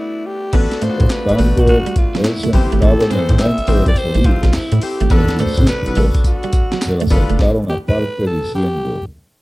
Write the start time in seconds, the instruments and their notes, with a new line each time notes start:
Already playing: alto saxophone E4
0.26 alto saxophone G4
0.53 analog synth bass A1, grand piano A3 B3 D4 F#4, horn section B3 D4 F#4 A4 B4, clean electric guitar B3, alto saxophone A4, kick, closed hi-hat, crash
0.71 muted clean electric guitar stroke, snare, closed hi-hat
0.82 analog synth bass A2, grand piano A3 B3 D4 F4, clean electric guitar A3, alto saxophone C5, closed hi-hat
0.89 grand piano F#4
1.00 analog synth bass A2, kick, closed hi-hat
1.10 alto saxophone B4, snare, clap, closed hi-hat
1.29 analog synth bass A1, horn section B3 D4 F#4 A4 B4, closed hi-hat
1.38 analog synth bass A1, clean electric guitar A3, grand piano A3 B3 D4 F#4, open hi-hat
1.57 alto saxophone F#4, kick, closed hi-hat
1.67 alto saxophone F#4, kick, closed hi-hat
1.86 clean electric guitar G3, closed hi-hat
1.96 alto saxophone F4, muted clean electric guitar stroke, kick, closed hi-hat
2.15 clean electric guitar F#3, snare, closed hi-hat
2.24 alto saxophone E4, snare, clap, closed hi-hat
2.43 clean electric guitar A3, closed hi-hat
2.53 analog synth bass A1, grand piano B3 C4 E4 G4, horn section C4 E4 G4 A4 C5, alto saxophone G4, muted clean electric guitar stroke, kick, open hi-hat
2.72 analog synth bass G#1, clean electric guitar A3, closed hi-hat
2.82 analog synth bass A1, clean electric guitar A3, alto saxophone A4, kick, closed hi-hat
3.00 muted clean electric guitar stroke, snare, closed hi-hat
3.10 analog synth bass A2, grand piano B3 C4 E4 G#4, clean electric guitar C4, alto saxophone C5, closed hi-hat
3.18 grand piano A4
3.29 analog synth bass A2, horn section C4 E4 G4 A4 C5, kick, closed hi-hat
3.39 alto saxophone E5, snare, clap, closed hi-hat
3.58 analog synth bass A1, closed hi-hat
3.67 analog synth bass A1, grand piano B3 C4 E4 G4, clean electric guitar C4, horn section C4 E4 G4 A4 C5, open hi-hat
3.86 alto saxophone D5, kick, closed hi-hat
3.96 alto saxophone C5, closed hi-hat
4.15 analog synth bass A1, clean electric guitar A3, closed hi-hat
4.24 horn section C4 E4 G4 A4 C5, alto saxophone F4, muted clean electric guitar stroke, kick, closed hi-hat
4.43 analog synth bass A1, clean electric guitar G3, kick, snare, closed hi-hat
4.53 alto saxophone E4, snare, clap, closed hi-hat
4.72 analog synth bass A2, clean electric guitar A3, closed hi-hat
4.81 horn section C4 E4 G4 A4 C5, alto saxophone G4, muted clean electric guitar stroke, open hi-hat
5.00 analog synth bass G#1, clean electric guitar A3, closed hi-hat
5.10 analog synth bass A1, grand piano B3 D4 F#4 A4, horn section B3 D4 F#4 A4 B4, clean electric guitar B3, alto saxophone A4, kick, closed hi-hat, tambourine
5.28 muted clean electric guitar stroke, snare, closed hi-hat
5.39 analog synth bass A2, clean electric guitar A3, grand piano B3 D4 F#4 A4, alto saxophone C5, closed hi-hat, tambourine
5.57 analog synth bass A2, kick, closed hi-hat
5.67 alto saxophone B4, snare, clap, closed hi-hat, tambourine
5.86 analog synth bass A1, horn section B3 D4 F#4 A4 B4, closed hi-hat
5.95 analog synth bass A1, clean electric guitar A3, grand piano B3 D4 F#4 A4, open hi-hat
6.14 kick, closed hi-hat
6.24 alto saxophone F#4, kick, closed hi-hat, tambourine
6.43 clean electric guitar G3, closed hi-hat
6.53 muted clean electric guitar stroke, kick, closed hi-hat, tambourine
6.72 clean electric guitar F#3, snare, closed hi-hat
6.81 snare, clap, closed hi-hat, tambourine
7.00 clean electric guitar A3, closed hi-hat
7.10 analog synth bass G1, grand piano B3 D4 F4 A4, horn section B3 D4 F4 G4 B4, muted clean electric guitar stroke, kick, open hi-hat, tambourine
7.30 analog synth bass F#1, clean electric guitar A3, closed hi-hat
7.39 kick, snare
7.70 alto saxophone G4
7.88 alto saxophone B4
8.27 alto saxophone A4
8.55 alto saxophone G4